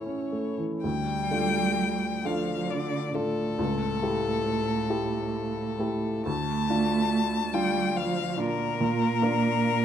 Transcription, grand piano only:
0.00 0.79 A2 soft
0.00 0.32 A3 soft
0.00 0.06 C#4 soft
0.00 0.86 E4 soft
0.00 0.86 A4 soft
0.06 0.48 C#4 soft
0.32 0.73 A3 soft
0.58 0.83 E3 soft
0.84 1.30 D2 soft
1.31 2.21 A3 soft
1.31 2.21 D4 soft
1.31 2.21 F4 soft
2.25 3.10 A3 soft
2.25 3.10 D4 soft
2.25 3.10 F4 soft
3.15 3.55 A3 soft
3.15 3.55 D4 soft
3.15 3.55 F4 soft
3.59 4.02 C#2 soft
4.02 4.85 A3 soft
4.02 4.85 E4 soft
4.02 4.86 G4 soft
4.90 5.75 A3 soft
4.90 5.76 E4 soft
4.90 5.76 G4 soft
5.79 6.23 A3 soft
5.79 6.23 E4 soft
5.79 6.23 G4 soft
6.26 6.69 D2 soft
6.70 7.50 D4 soft
6.70 7.50 F4 soft
7.54 8.35 D4 soft
7.54 8.35 F4 soft
8.37 8.76 D4 soft
8.37 8.76 F4 soft
8.80 9.21 A#2 medium
9.22 9.84 D4 soft
9.22 9.84 F4 soft
9.22 9.84 A#4 soft

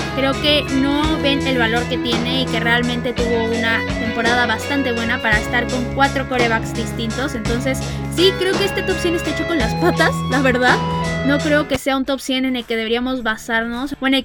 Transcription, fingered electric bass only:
0.00 0.88 C#2 medium
1.04 1.95 E2 medium
2.12 3.02 E2 medium
3.18 4.09 F#2 loud
4.27 5.17 F#2 medium
5.32 6.23 C#2 loud
6.39 7.30 C#2 medium
7.45 8.36 C#2 loud
8.54 9.44 C#2 medium
9.61 10.51 E2 loud
10.68 11.59 E2 medium

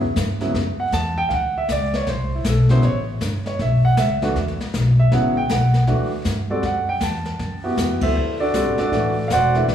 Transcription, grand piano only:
0.41 0.53 C#3 medium
0.41 0.53 F#3 medium
0.41 0.54 B3 soft
0.41 0.53 E4 medium
0.80 0.93 F#5 medium
0.94 1.17 A5 loud
1.18 1.31 G5 medium
1.29 1.32 F5 soft
1.34 1.56 F#5 medium
1.58 1.70 E5 medium
1.72 1.94 D5 medium
1.96 2.08 C#5 medium
2.10 2.32 C5 medium
2.35 2.47 E4 soft
2.48 2.70 A4 medium
2.70 2.82 C#3 medium
2.70 2.82 F#3 medium
2.70 2.82 B3 medium
2.70 2.83 E4 medium
2.70 2.84 C5 medium
2.85 2.99 C#5 medium
3.47 3.60 C#5 medium
3.62 3.84 E5 medium
3.85 3.98 F#5 medium
3.99 4.57 E5 medium
4.22 4.35 E3 medium
4.22 4.35 A3 medium
4.22 4.35 D4 medium
4.22 4.35 F#4 medium
4.99 5.12 E5 medium
5.12 5.34 C#3 medium
5.12 5.34 F#3 medium
5.12 5.34 B3 medium
5.12 5.35 E4 medium
5.12 5.36 F#5 medium
5.37 5.50 G5 medium
5.51 6.09 F#5 medium
5.88 6.10 E3 medium
5.88 6.10 A3 soft
5.88 6.10 D4 medium
5.88 6.10 F#4 medium
6.50 6.63 G3 medium
6.50 6.63 C4 medium
6.50 6.63 F#4 soft
6.50 6.63 A4 medium
6.50 6.64 D5 medium
6.66 6.89 F#5 medium
6.89 7.02 G5 medium
7.03 7.61 A5 medium
7.64 8.13 B3 medium
7.64 8.01 E4 soft
7.64 8.13 F#4 medium
7.64 8.14 G4 medium
8.02 8.38 E4 medium
8.02 8.39 A4 medium
8.02 8.38 C5 medium
8.02 8.38 E5 medium
8.40 8.76 D4 medium
8.40 8.54 F#4 medium
8.40 8.53 A4 medium
8.40 8.76 D5 medium
8.54 8.77 G3 medium
8.54 8.76 C4 medium
8.54 8.77 F#4 medium
8.54 8.77 A4 medium
8.79 8.91 D4 medium
8.79 8.91 F#4 medium
8.79 9.28 A4 medium
8.79 9.27 D5 medium
8.92 9.14 E3 medium
8.92 9.14 A3 medium
8.92 9.14 D4 soft
8.92 9.14 F#4 medium
9.28 9.31 F5 medium
9.32 9.56 F#4 medium
9.32 9.55 C5 medium
9.32 9.56 D5 medium
9.32 9.55 F#5 loud
9.56 9.68 E3 medium
9.56 9.68 A3 medium
9.56 9.68 D4 soft
9.56 9.68 E4 medium

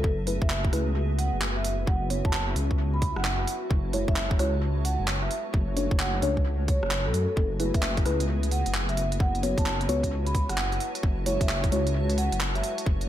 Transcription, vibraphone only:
0.41 0.51 E5 medium
1.18 1.34 F#5 medium
1.56 1.66 E5 medium
1.88 2.03 F#5 medium
2.25 2.35 A5 medium
2.94 3.04 B5 medium
3.17 3.54 F#5 medium
4.08 4.18 E5 medium
4.85 5.00 F#5 medium
5.22 5.32 E5 medium
5.99 6.15 F#5 medium
6.68 7.03 C#5 medium
7.06 7.13 A4 medium
7.14 7.23 A4 medium
7.28 7.34 A4 medium
7.75 7.84 E5 medium
8.52 8.67 F#5 medium
8.89 8.99 E5 medium
9.20 9.36 F#5 medium
9.58 9.68 A5 medium
10.26 10.36 B5 medium
10.49 10.86 F#5 medium
11.41 11.51 E5 medium
12.18 12.33 F#5 loud
12.56 12.65 E5 medium

